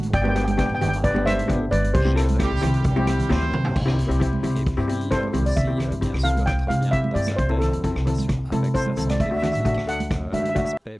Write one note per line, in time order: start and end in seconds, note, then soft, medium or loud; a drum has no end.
0.00 0.10 A1 medium
0.00 closed hi-hat medium
0.13 0.62 G1 medium
0.13 0.21 D5 medium
0.13 0.21 G5 loud
0.13 kick loud
0.13 closed hi-hat medium
0.22 0.31 B3 medium
0.22 0.31 D4 medium
0.22 0.31 G4 medium
0.22 0.28 G5 medium
0.22 high conga medium
0.29 0.34 G5 medium
0.35 0.50 B3 medium
0.35 0.50 D4 medium
0.35 0.50 G4 medium
0.35 0.43 G5 medium
0.35 cross-stick medium
0.35 closed hi-hat medium
0.45 0.50 G5 medium
0.45 closed hi-hat medium
0.45 high conga medium
0.51 0.57 G5 medium
0.57 0.72 B3 medium
0.57 0.72 D4 medium
0.57 0.72 G4 medium
0.57 0.65 G5 medium
0.57 kick medium
0.57 cross-stick medium
0.57 closed hi-hat medium
0.66 0.79 G1 medium
0.66 0.73 G5 medium
0.75 0.80 G5 medium
0.81 1.39 G1 medium
0.81 1.02 B3 medium
0.81 1.02 D4 medium
0.81 1.02 G4 medium
0.81 0.87 G5 medium
0.81 closed hi-hat medium
0.81 low conga medium
0.88 0.96 G5 medium
0.93 closed hi-hat medium
1.04 1.25 B4 medium
1.04 1.27 D5 loud
1.04 kick loud
1.04 closed hi-hat medium
1.15 1.22 B3 medium
1.15 1.22 D4 medium
1.15 1.22 G4 medium
1.15 high conga medium
1.26 1.40 B3 medium
1.26 1.40 D4 medium
1.26 1.40 G4 medium
1.26 1.68 C5 medium
1.26 1.73 E5 medium
1.26 cross-stick medium
1.26 closed hi-hat medium
1.26 high conga medium
1.39 closed hi-hat medium
1.48 1.69 G1 medium
1.48 1.83 B3 medium
1.48 1.83 D4 medium
1.48 1.83 G4 medium
1.48 kick medium
1.48 closed hi-hat medium
1.71 1.91 G1 medium
1.71 1.93 B4 medium
1.71 1.95 D5 medium
1.71 closed hi-hat medium
1.71 high conga medium
1.71 low conga medium
1.84 closed hi-hat medium
1.93 2.43 C2 loud
1.93 3.26 G4 medium
1.93 3.26 C5 medium
1.93 kick loud
1.93 closed hi-hat medium
2.05 2.12 C4 medium
2.05 2.12 E4 medium
2.05 2.12 G4 medium
2.05 high conga medium
2.16 2.30 C4 medium
2.16 2.30 E4 medium
2.16 2.30 A4 medium
2.16 cross-stick medium
2.16 closed hi-hat medium
2.29 closed hi-hat medium
2.29 high conga medium
2.39 2.82 G3 medium
2.39 2.53 C4 medium
2.39 2.53 E4 medium
2.39 2.53 G4 medium
2.39 2.82 G4 medium
2.39 kick medium
2.39 cross-stick medium
2.39 closed hi-hat medium
2.51 2.61 C2 medium
2.62 3.20 C2 medium
2.62 2.82 C4 medium
2.62 2.82 E4 medium
2.62 2.82 G4 medium
2.62 cross-stick medium
2.62 closed hi-hat medium
2.62 low conga medium
2.74 closed hi-hat medium
2.84 3.26 G3 medium
2.84 3.26 G4 medium
2.84 kick loud
2.84 closed hi-hat medium
2.96 3.03 C4 medium
2.96 3.03 E4 medium
2.96 3.03 G4 loud
2.96 high conga medium
3.07 3.21 C4 medium
3.07 3.21 E4 medium
3.07 3.21 G4 medium
3.07 cross-stick medium
3.07 closed hi-hat medium
3.07 high conga medium
3.20 closed hi-hat medium
3.20 low conga medium
3.29 3.50 D2 medium
3.29 3.75 C4 medium
3.29 3.64 C4 medium
3.29 3.64 E4 medium
3.29 3.64 G4 loud
3.29 3.75 C5 loud
3.29 kick medium
3.29 snare medium
3.42 high tom medium
3.52 3.73 C2 medium
3.52 mid tom medium
3.52 low conga medium
3.65 floor tom medium
3.76 4.05 C2 medium
3.76 kick loud
3.76 crash loud
3.86 4.00 C4 medium
3.86 4.00 E4 medium
3.86 4.00 G4 medium
3.86 cross-stick medium
3.99 closed hi-hat medium
4.09 4.38 C2 medium
4.09 4.16 C4 medium
4.09 4.16 E4 medium
4.09 4.16 G4 medium
4.09 closed hi-hat medium
4.20 4.34 C4 medium
4.20 4.34 E4 medium
4.20 4.34 G4 medium
4.20 kick medium
4.20 closed hi-hat medium
4.33 high conga medium
4.43 4.72 C2 medium
4.43 4.64 C4 medium
4.43 4.64 E4 medium
4.43 4.64 G4 medium
4.43 closed hi-hat medium
4.43 low conga medium
4.56 closed hi-hat medium
4.66 kick loud
4.66 closed hi-hat soft
4.77 5.26 G2 medium
4.77 4.84 C4 medium
4.77 4.84 E4 medium
4.77 4.84 G4 loud
4.88 5.02 C4 medium
4.88 5.02 E4 medium
4.88 5.02 G4 medium
4.88 closed hi-hat medium
5.01 closed hi-hat soft
5.11 5.25 C4 medium
5.11 5.25 E4 medium
5.11 5.25 A4 medium
5.11 5.46 C5 medium
5.11 kick medium
5.11 cross-stick medium
5.11 closed hi-hat medium
5.23 high conga medium
5.33 5.53 C2 medium
5.33 5.54 C4 medium
5.33 5.54 E4 medium
5.33 5.54 G4 medium
5.33 closed hi-hat medium
5.33 high conga medium
5.33 low conga medium
5.46 5.56 D5 medium
5.46 closed hi-hat medium
5.56 5.86 C2 medium
5.56 6.27 E5 medium
5.56 kick medium
5.56 closed hi-hat medium
5.56 low conga medium
5.67 5.74 C4 medium
5.67 5.74 E4 medium
5.67 5.74 G4 medium
5.78 5.93 C4 medium
5.78 5.93 E4 medium
5.78 5.93 G4 medium
5.78 cross-stick medium
5.78 closed hi-hat medium
5.78 low conga medium
5.91 6.10 G2 medium
5.91 closed hi-hat medium
6.01 6.16 C4 medium
6.01 6.15 E4 medium
6.01 6.15 G4 medium
6.01 kick medium
6.01 closed hi-hat medium
6.13 6.61 C2 medium
6.13 cross-stick medium
6.24 6.52 C4 medium
6.24 6.52 E4 medium
6.24 6.52 A4 medium
6.24 6.47 F5 medium
6.24 closed hi-hat medium
6.24 low conga medium
6.37 closed hi-hat medium
6.37 high conga medium
6.46 6.68 G5 medium
6.46 kick loud
6.46 cross-stick medium
6.46 closed hi-hat medium
6.68 7.08 C3 medium
6.68 6.84 C4 medium
6.68 6.84 E4 medium
6.68 6.84 G4 medium
6.68 6.93 F5 medium
6.68 closed hi-hat medium
6.68 high conga medium
6.82 closed hi-hat medium
6.91 7.06 C4 medium
6.91 7.06 E4 medium
6.91 7.06 G4 medium
6.91 7.15 E5 medium
6.91 kick medium
6.91 closed hi-hat medium
7.04 high conga medium
7.14 7.35 G2 medium
7.14 7.36 C4 medium
7.14 7.36 E4 medium
7.14 7.36 G4 medium
7.14 7.38 D5 medium
7.14 closed hi-hat medium
7.14 low conga medium
7.27 cross-stick medium
7.27 closed hi-hat medium
7.27 high conga medium
7.36 7.68 C2 medium
7.36 7.61 C5 medium
7.36 kick loud
7.36 closed hi-hat medium
7.36 low conga medium
7.49 7.56 C4 medium
7.49 7.56 E4 medium
7.49 7.56 A4 medium
7.58 7.74 C4 medium
7.58 7.75 E4 medium
7.58 8.46 A4 medium
7.58 7.74 A4 medium
7.58 cross-stick medium
7.58 closed hi-hat medium
7.58 low conga medium
7.72 7.92 E2 medium
7.72 closed hi-hat medium
7.84 7.98 C4 medium
7.84 7.98 E4 medium
7.84 7.98 A4 medium
7.84 kick medium
7.84 closed hi-hat medium
7.95 8.43 C2 medium
7.95 cross-stick medium
8.07 8.34 C4 medium
8.07 8.34 E4 medium
8.07 8.34 A4 medium
8.07 closed hi-hat medium
8.07 low conga medium
8.18 closed hi-hat medium
8.18 high conga medium
8.29 kick medium
8.29 cross-stick medium
8.29 closed hi-hat medium
8.51 8.90 C3 medium
8.51 8.66 C4 medium
8.51 8.66 E4 medium
8.51 8.66 A4 medium
8.51 closed hi-hat medium
8.51 high conga medium
8.64 closed hi-hat medium
8.74 8.88 C4 medium
8.74 8.88 E4 medium
8.74 8.88 A4 medium
8.74 9.10 C5 medium
8.74 kick medium
8.74 closed hi-hat medium
8.86 high conga medium
8.97 9.16 C2 medium
8.97 9.18 C4 medium
8.97 9.17 E4 medium
8.97 9.18 A4 medium
8.97 closed hi-hat medium
8.97 low conga medium
9.09 9.20 D5 medium
9.09 cross-stick medium
9.09 closed hi-hat medium
9.09 high conga medium
9.20 9.49 D2 medium
9.20 9.28 E5 medium
9.20 kick loud
9.20 closed hi-hat medium
9.20 low conga medium
9.29 9.38 A3 medium
9.29 9.38 D4 medium
9.29 9.38 F#4 medium
9.29 9.35 E5 medium
9.37 9.42 E5 medium
9.42 9.56 A3 medium
9.42 9.56 D4 medium
9.42 9.56 F#4 medium
9.42 9.50 E5 medium
9.42 cross-stick medium
9.42 closed hi-hat medium
9.42 low conga medium
9.52 9.73 A1 medium
9.52 9.59 E5 medium
9.52 closed hi-hat medium
9.60 9.65 E5 medium
9.65 9.79 A3 medium
9.65 9.79 D4 medium
9.65 9.79 F#4 medium
9.65 9.72 E5 medium
9.65 kick medium
9.65 closed hi-hat medium
9.74 10.24 D2 medium
9.74 9.81 E5 medium
9.74 cross-stick medium
9.87 10.15 A3 medium
9.87 10.15 D4 medium
9.87 10.15 A4 medium
9.87 10.30 F#5 medium
9.87 closed hi-hat medium
10.00 closed hi-hat medium
10.00 high conga medium
10.11 kick loud
10.11 cross-stick medium
10.11 closed hi-hat medium
10.32 10.71 D3 medium
10.32 10.46 A3 medium
10.32 10.47 D4 medium
10.32 10.46 F#4 medium
10.32 10.41 E5 medium
10.32 closed hi-hat medium
10.32 high conga medium
10.42 10.48 E5 medium
10.42 closed hi-hat medium
10.49 10.56 E5 medium
10.55 10.69 A3 medium
10.55 10.69 D4 medium
10.55 10.69 F#4 medium
10.55 10.64 E5 medium
10.55 kick medium
10.55 closed hi-hat medium
10.65 10.72 E5 medium
10.73 10.77 E5 medium